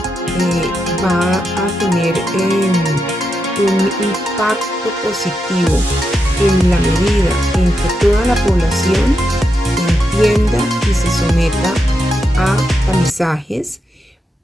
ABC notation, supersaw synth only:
X:1
M:4/4
L:1/16
Q:1/4=128
K:Db
V:1 name="Supersaw synth"
[CFA]3 [CFB]2 [CFc]2 [CFA] [CFB] [CFA]2 [CFA]2 [CFA] z [CFA] | [DFB]3 [DFc]2 [DFd]2 [DFB] [DFB]3 [DFc]2 [DFd]2 [DFB] | [CFB]3 [CFc] [CFB]3 [CFc] [CFB]2 [CFB]2 [CFB]2 [CFB]2 | [DFA]3 [DFB]2 [DFd]2 [DFA] [DFB] [DFA] [DFB] [DFB] [DFB]2 [DFd]2 |
[CFA]3 [CFB]2 [CFc]2 [CFA] [CFB] [CFA] [CFB] [CFB] [CFB]2 [CFc]2 | [DFB]3 [DFc]2 [DFd]2 [DFB] [DFc] [DFA] [DFc] [DFc] [DFc]2 [DFd]2 | [CEA]3 [CEB]2 [CEc]2 [CEA] [CEB] [CEG] z [CEc] [CEB]2 [CEB]2 |]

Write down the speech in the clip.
eh, va a tener em, un impacto positivo en la medida en que toda la población entienda y se someta a tamizajes